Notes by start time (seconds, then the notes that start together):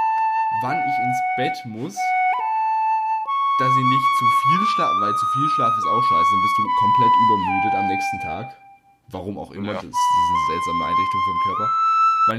Already playing: A5
0.69 F#5
1.97 F#5
2.33 B5
2.40 A5
3.27 C#6
4.56 D6
4.99 D#6
5.84 C#6
6.66 B5
7.49 G5
9.94 B5
10.35 C6
11.58 E6